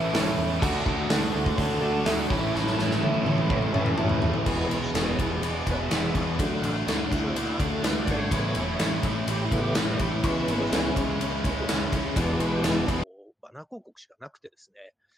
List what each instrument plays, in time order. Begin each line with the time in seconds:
Already playing: overdriven electric guitar A2 E3 A3 C#4 E4 A4, tonewheel organ C#4 E4 A4, grand piano E5
0.13 picked electric bass A1, overdriven electric guitar A2 E3 A3 C#4 E4 A4, grand piano E4 A4 C#5 A5, snare, open hi-hat
0.37 picked electric bass E2, overdriven electric guitar A3 C#4 E4, grand piano E4 A4 C#5
0.61 picked electric bass D2, overdriven electric guitar D3 A3 D4 F#4 A4, tonewheel organ D4 F#4 A4, grand piano F#4 A4 D5, kick, crash
0.85 picked electric bass D2, overdriven electric guitar A3 D4 F#4 A4, grand piano F#4 A4, kick
1.09 picked electric bass D2, overdriven electric guitar D3 A3 D4 F#4 A4, grand piano F#4 A4 D5, snare, open hi-hat
1.32 picked electric bass D2, overdriven electric guitar A3 D4 F#4 A4, grand piano F#4 A4 D5
1.46 kick
1.56 picked electric bass D2, overdriven electric guitar D3 A3 D4 F#4, grand piano F#4 A4 C#5, kick, open hi-hat
1.60 overdriven electric guitar A4
1.80 picked electric bass D2, overdriven electric guitar D4 F#4 A4, grand piano F#4 A4 D5
2.05 picked electric bass D2, overdriven electric guitar D3 A3 D4 F#4 A4, grand piano F#4 A4 E5, snare, open hi-hat
2.28 picked electric bass A1, overdriven electric guitar E3 A3 C#4 E4 A4, tonewheel organ C#4, grand piano E4 A4 C#5, kick
2.32 overdriven electric guitar A2 A4, tonewheel organ E4 A4
2.54 picked electric bass A1, overdriven electric guitar A2 E3 A3 C#4 E4 A4, snare
2.67 snare
2.77 picked electric bass A1, overdriven electric guitar A3 C#4 E4 A4, grand piano E4 A4 C#5, snare
2.91 snare
3.01 picked electric bass A1, overdriven electric guitar A2 E3 A3 C#4 E4 A4, grand piano E4 A4 E5, high tom
3.14 high tom
3.24 picked electric bass A1, overdriven electric guitar A2 E3 A3 C#4 E4 A4, grand piano E4 A4 C#5, high tom
3.38 mid tom
3.49 picked electric bass A1, grand piano E4 A4 C#5, kick, mid tom
3.62 mid tom
3.73 picked electric bass A1, overdriven electric guitar A3 C#4 E4 A4, grand piano E4 A4 C#5, mid tom
3.86 mid tom
3.97 picked electric bass A1, overdriven electric guitar A2 E3 A3 C#4 E4 A4, grand piano E4 A4 C#5, mid tom
4.09 floor tom
4.20 picked electric bass A1, overdriven electric guitar A3 C#4 E4, grand piano E4 A4 E5, floor tom
4.34 floor tom
4.46 picked electric bass E1, overdriven electric guitar E2 B2 E3 G#3 B3 G#4, tonewheel organ E3 G#3 B3, kick, crash
4.69 picked electric bass B1, overdriven electric guitar E2 B2 E3 G#3 B3 G#4, ride
4.93 picked electric bass E1, overdriven electric guitar E2 B2 E3 G#3 B3 G#4, tonewheel organ A#3, snare, ride
4.98 tonewheel organ B3
5.18 picked electric bass E1, overdriven electric guitar E2 B2 E3 G#3 B3 G#4, tonewheel organ E4, kick, ride
5.33 tonewheel organ G4
5.42 picked electric bass E1, overdriven electric guitar E2 B2 E3 G#3 B3 G#4, tonewheel organ D5, ride
5.66 picked electric bass E1, overdriven electric guitar E2 B2 E3 G#3 B3 G#4, tonewheel organ B4, kick, ride
5.82 tonewheel organ E5
5.89 picked electric bass E1, overdriven electric guitar E2 B2 E3 G#3 B3 G#4, tonewheel organ E5, snare, ride
6.14 overdriven electric guitar E2 B2 E3 G#3 B3 G#4, picked electric bass E2, kick, ride
6.38 picked electric bass D2, overdriven electric guitar D3 A3 D4 F#4, tonewheel organ D3 F#3 A3, kick, ride
6.62 picked electric bass A1, overdriven electric guitar D3 A3 D4 F#4, ride
6.86 picked electric bass D2, overdriven electric guitar D3 A3 D4 F#4, snare, ride
7.11 picked electric bass D2, overdriven electric guitar D3 A3 D4 F#4, tonewheel organ E4, kick, ride
7.35 picked electric bass D2, overdriven electric guitar D3 A3 D4 F#4, ride
7.58 picked electric bass D2, overdriven electric guitar D3 A3 D4 F#4, kick, ride
7.62 tonewheel organ A4
7.83 picked electric bass D2, overdriven electric guitar D3 A3 D4 F#4, tonewheel organ B4, snare, ride
7.99 tonewheel organ D5
8.07 picked electric bass G#1, overdriven electric guitar D3 A3 D4 F#4, tonewheel organ C#5, kick, ride
8.31 picked electric bass A1, overdriven electric guitar A2 E3 A3 C#4 E4, tonewheel organ C#3 A3 B3, kick, ride
8.55 picked electric bass E1, overdriven electric guitar A2 E3 A3 C#4 E4, ride
8.79 picked electric bass A1, overdriven electric guitar A2 E3 A3 C#4 E4, snare, ride
9.03 picked electric bass A1, overdriven electric guitar A2 E3 A3 C#4 E4, kick, ride
9.27 picked electric bass A1, overdriven electric guitar A2 E3 A3 C#4 E4, tonewheel organ G4, ride
9.44 tonewheel organ E4
9.51 picked electric bass A1, overdriven electric guitar A2 E3 A3 C#4 E4, tonewheel organ C#3 A3 B3, kick, ride
9.57 tonewheel organ F#4
9.62 tonewheel organ G4
9.75 picked electric bass A1, overdriven electric guitar A2 E3 A3 C#4 E4, tonewheel organ E4, snare, ride
9.90 tonewheel organ F#4
9.94 tonewheel organ G4
9.99 picked electric bass A1, overdriven electric guitar A2 E3 A3 C#4 E4, kick, ride
10.10 tonewheel organ E4
10.24 picked electric bass C#2, overdriven electric guitar C#3 E3 G#3 C#4 E4, tonewheel organ E3 G#3 B3 C#4, kick, ride
10.48 picked electric bass G#1, overdriven electric guitar C#3 E3 G#3 C#4 E4, ride
10.71 picked electric bass C#2, overdriven electric guitar C#3 E3 G#3 C#4 E4, snare, ride
10.96 picked electric bass C#2, overdriven electric guitar C#3 E3 G#3 C#4 E4, kick, ride
11.20 picked electric bass C#2, overdriven electric guitar C#3 E3 G#3 C#4 E4, ride
11.44 picked electric bass C#2, overdriven electric guitar C#3 E3 G#3 C#4 E4, kick, ride
11.67 picked electric bass C#2, overdriven electric guitar C#3 E3 G#3 C#4 E4, snare, ride
11.91 picked electric bass C#2, overdriven electric guitar C#3 E3 G#3 C#4 E4, kick, ride
12.15 picked electric bass E1, overdriven electric guitar E2 B2 E3 G#3 B3 G#4, tonewheel organ E3 G#3 B3 D5, kick, ride
12.39 picked electric bass B1, overdriven electric guitar E2 B2 E3 G#3 B3 G#4, ride
12.44 tonewheel organ B4
12.54 tonewheel organ G4
12.63 picked electric bass E1, overdriven electric guitar E2 B2 E3 G#3 B3 G#4, snare, ride
12.68 tonewheel organ E4
12.79 tonewheel organ D4
12.88 picked electric bass E1, overdriven electric guitar E2 B2 E3 G#3 B3 G#4, tonewheel organ B3, kick, ride